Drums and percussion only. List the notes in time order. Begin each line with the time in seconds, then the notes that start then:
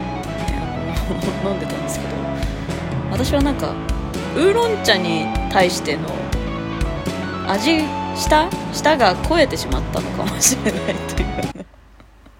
0.23 ride
0.37 snare
0.48 kick, ride
0.97 kick, ride
1.22 snare, ride
1.70 ride
1.94 ride
2.43 kick, ride
2.69 snare
2.92 high tom
3.15 mid tom
3.28 floor tom
3.40 kick, ride
3.89 kick, ride
4.14 snare, ride
4.62 ride
4.87 ride
5.35 kick, ride
5.60 snare, ride
6.08 ride
6.32 kick, ride
6.81 kick, ride
7.06 snare, ride
7.54 ride
7.79 ride
8.27 kick, ride
8.51 snare, ride
9.00 ride
9.13 snare
9.24 kick, ride
9.72 kick, ride
9.97 snare, ride
10.44 ride
10.69 ride
11.18 kick, ride
11.43 snare, ride